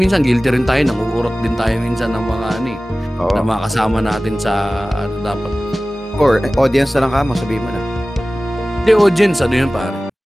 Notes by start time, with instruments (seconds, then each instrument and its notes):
Already playing: steel-string acoustic guitar A#3 D4 G4, string section A#5
0.03 fingered electric bass A#1, steel-string acoustic guitar A#2, grand piano A#3, string section F4 D#5 D#6, kick, floor tom
0.45 steel-string acoustic guitar A#3, grand piano A#3, alto saxophone G4
0.65 fingered electric bass A#1, floor tom
0.85 fingered electric bass A#1, grand piano A#3, steel-string acoustic guitar F4, alto saxophone F4, snare
1.26 steel-string acoustic guitar A#3, grand piano A#3
1.47 floor tom
1.67 fingered electric bass A#1, grand piano A#3, steel-string acoustic guitar D#4, alto saxophone F4, kick
2.08 grand piano A#3, steel-string acoustic guitar F4
2.29 floor tom
2.49 grand piano A#3, steel-string acoustic guitar D#4, snare
2.89 fingered electric bass G1, steel-string acoustic guitar A#3, grand piano A#3, alto saxophone D#4
3.29 fingered electric bass G#1, steel-string acoustic guitar G#2, grand piano G#3, string section C5 F5 D#6, kick, floor tom
3.70 steel-string acoustic guitar G#3, grand piano D#4, alto saxophone A#4
3.91 fingered electric bass G#1, floor tom
4.10 fingered electric bass G#1, grand piano G#3, steel-string acoustic guitar F4, alto saxophone G#4, snare
4.51 steel-string acoustic guitar G#3, grand piano D#4
4.72 floor tom
4.92 fingered electric bass G#1, grand piano G#3, steel-string acoustic guitar C4, kick
4.96 alto saxophone G#4
5.32 grand piano D#4, steel-string acoustic guitar F4
5.52 floor tom
5.73 grand piano G#3, steel-string acoustic guitar C4, snare
6.13 fingered electric bass G#1, steel-string acoustic guitar G#3, grand piano D#4, alto saxophone G4
6.53 fingered electric bass A#1, steel-string acoustic guitar A#2, grand piano A#3, string section D#5 A#5, kick, floor tom
6.95 steel-string acoustic guitar A#3, grand piano A#3, alto saxophone G4
7.15 fingered electric bass A#1, floor tom
7.35 fingered electric bass A#1, grand piano A#3, alto saxophone F4, steel-string acoustic guitar F4, snare
7.77 grand piano A#3, steel-string acoustic guitar A#3
7.96 floor tom
8.16 fingered electric bass A#1, grand piano A#3, steel-string acoustic guitar D#4, alto saxophone F4, kick
8.57 grand piano A#3, steel-string acoustic guitar F4
8.78 floor tom
8.98 grand piano A#3, steel-string acoustic guitar D#4, snare
9.39 fingered electric bass F1, steel-string acoustic guitar A#3, grand piano A#3
9.80 steel-string acoustic guitar G2, grand piano G3, alto saxophone D4, string section G4 D5 D6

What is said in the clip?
minsan guilty rin tayo, nanguurot din tayo minsan ng mga ano, eh, ng Oo. mga kasama natin sa ano dapat Or audience na lang kamo, sabihin mo na. Hindi, audience ano yun pare,